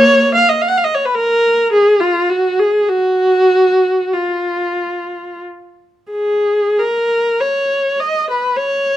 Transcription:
0.00 0.30 A#3 medium
0.00 0.34 C#5 medium
0.35 0.49 F5 medium
0.49 0.60 D#5 medium
0.62 0.70 F5 medium
0.68 0.77 F#5 medium
0.78 0.85 F5 medium
0.85 0.94 D#5 medium
0.95 1.05 C#5 medium
1.06 1.16 B4 medium
1.15 1.71 A#4 medium
1.73 2.00 G#4 medium
2.01 2.30 F4 medium
2.30 2.59 F#4 medium
2.60 2.89 G#4 medium
2.89 4.12 F#4 medium
4.13 5.41 F4 medium
6.11 6.77 G#4 medium
6.80 7.41 A#4 medium
7.41 8.00 C#5 medium
8.00 8.30 D#5 medium
8.31 8.58 B4 medium
8.56 8.96 C#5 medium

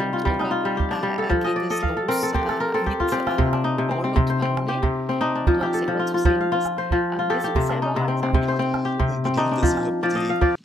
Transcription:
0.00 1.35 C3 medium
0.00 0.24 G3 medium
0.00 0.75 C4 medium
0.00 0.39 D#4 medium
0.00 0.13 F4 medium
0.00 0.77 G4 medium
0.00 0.67 A4 medium
0.13 0.50 F4 medium
0.13 calabash click soft
0.25 0.64 G3 medium
0.25 calabash thump medium
0.39 0.97 D#4 medium
0.39 calabash click soft
0.51 2.02 F4 medium
0.51 calabash click soft
0.65 1.02 G3 medium
0.65 calabash click soft
0.77 2.18 G4 medium
0.77 calabash thump medium
0.91 1.50 D4 medium
1.03 1.35 G3 medium
1.18 1.70 A4 medium
1.30 3.43 F3 medium
1.30 calabash thump medium
1.30 calabash click soft
1.44 1.70 D#5 medium
1.44 calabash click soft
1.56 2.67 D5 medium
1.56 calabash click soft
1.70 1.96 A4 medium
1.70 2.78 D#5 medium
1.82 2.82 F5 medium
1.82 calabash thump medium
1.82 calabash click soft
1.97 2.22 A4 medium
1.97 calabash click soft
2.08 2.34 C4 medium
2.08 2.55 A#4 medium
2.08 calabash click soft
2.23 2.48 A4 medium
2.34 2.74 C4 medium
2.34 2.86 G4 medium
2.34 calabash thump medium
2.49 2.74 A4 medium
2.49 calabash click soft
2.60 3.88 A#4 medium
2.74 3.11 C4 medium
2.74 4.06 A4 medium
2.86 3.12 G4 medium
2.86 calabash thump soft
3.00 3.26 F4 medium
3.00 calabash thump soft
3.12 3.90 C4 medium
3.12 4.53 G4 medium
3.12 calabash click soft
3.27 4.78 F4 medium
3.27 calabash click soft
3.38 3.77 C3 medium
3.38 calabash thump medium
3.53 5.20 D4 medium
3.53 calabash click medium
3.64 5.20 D#4 medium
3.78 4.15 C3 medium
3.78 calabash click soft
3.91 4.03 C4 medium
4.04 4.42 C4 medium
4.16 4.81 C3 medium
4.16 calabash thump medium
4.30 5.48 C5 medium
4.30 calabash click soft
4.42 5.08 C4 medium
4.57 calabash click medium
4.68 5.62 G4 medium
4.68 calabash click soft
4.83 5.52 C3 medium
4.83 calabash thump soft
5.09 6.89 C4 medium
5.09 calabash click soft
5.21 5.35 D4 medium
5.21 6.83 D#4 medium
5.35 7.03 D4 medium
5.47 5.87 F3 medium
5.47 calabash thump medium
5.61 7.04 G4 medium
5.61 calabash click soft
5.74 7.06 A4 medium
5.87 6.24 F3 medium
5.87 calabash click soft
5.99 6.14 F4 medium
6.14 6.51 F4 medium
6.25 6.91 F3 medium
6.25 calabash thump medium
6.39 7.40 F5 medium
6.39 calabash click soft
6.52 7.18 F4 medium
6.65 calabash click soft
6.77 7.97 C5 medium
6.77 calabash click soft
6.91 7.60 F3 medium
6.91 calabash thump soft
7.17 8.70 F4 medium
7.17 calabash click soft
7.30 7.44 G4 medium
7.30 8.62 A4 medium
7.44 8.85 G4 medium
7.55 7.95 C3 medium
7.55 calabash thump medium
7.69 9.37 D4 medium
7.69 calabash click soft
7.82 9.37 D#4 medium
7.96 8.33 C3 medium
7.96 calabash click soft
8.08 8.22 C4 medium
8.23 8.59 C4 medium
8.33 8.98 C3 medium
8.33 calabash thump medium
8.48 9.67 C5 medium
8.48 calabash click soft
8.59 9.25 C4 medium
8.74 calabash click soft
8.85 10.26 G4 medium
8.85 calabash click soft
8.99 9.68 C3 medium
8.99 calabash thump soft
9.25 10.55 C4 medium
9.25 calabash click soft
9.37 9.51 D4 medium
9.37 10.09 D#4 medium
9.52 10.21 D4 medium
9.63 10.02 F3 medium
9.63 calabash thump medium
9.63 calabash click soft
9.77 calabash click medium
10.03 10.40 F3 medium
10.03 10.41 D5 medium
10.03 calabash click soft
10.15 10.48 D#5 medium
10.15 calabash click soft
10.29 10.55 F5 medium
10.29 calabash click soft
10.41 10.55 F3 medium
10.41 10.55 D5 medium
10.41 calabash thump medium

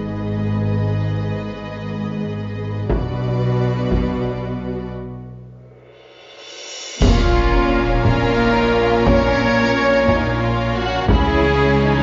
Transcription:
0.00 2.86 G#1 soft
0.00 2.86 G#2 soft
0.00 2.86 B3 soft
0.00 2.86 D#4 soft
0.00 2.85 G#4 soft
0.00 2.85 B4 soft
0.00 2.86 D#5 soft
0.00 impact soft
2.88 4.95 B1 medium
2.88 4.94 B2 medium
2.88 4.91 B3 medium
2.88 4.91 D4 medium
2.88 4.91 F#4 medium
2.88 4.91 B4 medium
2.88 4.90 D5 medium
2.88 taiko medium
3.91 taiko medium
4.94 cymbal swell soft
7.00 11.05 A#1 medium
7.00 11.05 A#2 medium
7.00 11.04 A#3 medium
7.00 11.04 C#4 medium
7.00 11.05 C#4 medium
7.00 8.00 C#4 medium
7.00 8.00 F4 medium
7.00 8.00 F4 loud
7.00 11.05 A#4 medium
7.00 11.05 C#5 medium
7.00 11.05 F5 medium
7.00 concert bass drum medium
7.00 taiko loud
7.00 crash medium
7.00 sub drop medium
8.03 8.36 C#4 medium
8.03 9.04 F4 loud
8.03 9.04 A#4 loud
8.03 9.06 A#4 medium
8.03 9.04 A#4 medium
8.03 taiko medium
8.37 8.71 D#4 medium
8.72 9.06 F4 medium
9.05 10.07 C#4 medium
9.05 10.74 A#4 loud
9.05 10.75 C#5 loud
9.05 10.71 C#5 medium
9.05 10.72 C#5 medium
9.05 taiko loud
10.08 10.41 D#4 medium
10.08 taiko medium
10.41 10.75 F4 medium
10.76 11.09 F#4 medium
11.07 12.03 C#2 medium
11.07 12.03 C#3 medium
11.07 12.03 E3 medium
11.07 12.03 G#3 medium
11.07 12.03 C#4 medium
11.07 12.03 E4 medium
11.07 11.43 E4 medium
11.07 12.03 G#4 medium
11.07 12.03 G#4 loud
11.07 12.03 G#4 medium
11.07 12.03 C#5 medium
11.07 taiko loud
11.44 11.78 C#4 medium
11.78 12.03 D#4 medium

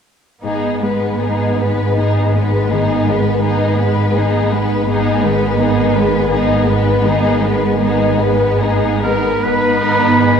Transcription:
0.43 4.84 G#1 soft
0.43 4.84 G#2 soft
0.43 4.33 G#2 soft
0.43 0.79 B3 soft
0.43 0.79 D#4 soft
0.43 0.79 G#4 soft
0.82 1.20 G#3 soft
0.82 2.34 G#3 soft
0.82 1.21 B3 soft
0.82 1.21 B4 soft
1.19 1.58 B3 soft
1.19 1.60 D#4 soft
1.19 1.59 G#4 soft
1.19 3.43 B4 soft
1.57 1.96 G#3 soft
1.57 1.96 B3 soft
1.57 3.78 G#4 soft
1.57 1.97 B4 soft
1.96 2.31 B3 soft
1.96 4.15 D#4 soft
1.96 2.32 D#4 soft
1.96 2.32 G#4 soft
2.35 2.71 G#3 soft
2.35 3.07 G#3 soft
2.35 2.73 B3 soft
2.35 2.72 B4 soft
2.70 5.23 D#3 soft
2.70 3.07 B3 soft
2.70 3.08 D#4 soft
2.70 3.09 G#4 soft
3.07 3.43 G#3 soft
3.07 4.51 G#3 soft
3.07 3.44 B3 soft
3.07 3.45 B4 soft
3.42 3.76 B3 soft
3.42 3.77 D#4 soft
3.42 3.78 G#4 soft
3.42 5.59 B4 soft
3.79 4.15 G#3 soft
3.79 4.16 B3 soft
3.79 5.94 G#4 soft
3.79 4.15 B4 soft
4.14 4.51 B3 soft
4.14 6.31 D#4 soft
4.14 4.52 D#4 soft
4.14 4.52 G#4 soft
4.50 4.87 G#3 soft
4.50 6.66 G#3 soft
4.50 4.89 B3 soft
4.50 4.89 B4 soft
4.86 9.20 G#1 soft
4.86 8.77 G#2 soft
4.86 9.20 G#2 soft
4.86 5.21 B3 medium
4.86 5.23 D#4 soft
4.91 5.24 G#4 soft
5.23 7.03 D#3 soft
5.23 5.60 G#3 soft
5.23 5.61 B3 soft
5.23 5.61 B4 soft
5.59 5.96 B3 soft
5.59 5.97 D#4 soft
5.59 5.97 G#4 soft
5.59 7.79 B4 soft
5.95 6.32 G#3 soft
5.95 6.33 B3 soft
5.95 8.18 G#4 soft
5.95 6.32 B4 soft
6.30 6.65 B3 soft
6.30 8.61 D#4 soft
6.30 6.67 D#4 soft
6.30 6.65 G#4 soft
6.67 7.41 G#3 soft
6.67 7.04 G#3 soft
6.67 7.06 B3 soft
6.67 7.04 B4 soft
7.04 9.48 D#3 soft
7.04 7.41 B3 soft
7.04 7.42 D#4 soft
7.04 7.42 G#4 soft
7.41 7.80 G#3 soft
7.41 9.03 G#3 soft
7.41 7.81 B3 soft
7.41 7.80 B4 soft
7.79 8.17 B3 soft
7.79 8.17 D#4 soft
7.79 8.18 G#4 soft
7.79 10.40 B4 soft
8.19 8.62 G#3 soft
8.19 8.61 B3 soft
8.19 10.40 G#4 soft
8.19 8.61 B4 soft
8.60 9.04 B3 soft
8.60 9.04 D#4 soft
8.60 10.20 D#4 soft
8.60 9.04 G#4 soft
9.03 9.45 G#3 soft
9.03 9.81 G#3 soft
9.03 9.45 B3 soft
9.03 9.45 A#4 soft
9.03 9.42 A#4 soft
9.03 9.43 B4 soft
9.44 10.40 G#1 soft
9.44 10.40 G#2 soft
9.44 10.40 B3 soft
9.44 10.40 D#4 soft
9.44 10.40 B4 medium
9.44 9.80 B4 soft
9.44 10.40 B4 soft
9.82 10.40 G#3 soft
9.82 10.21 A#4 soft
10.20 10.40 D#4 soft
10.20 10.40 G#4 soft

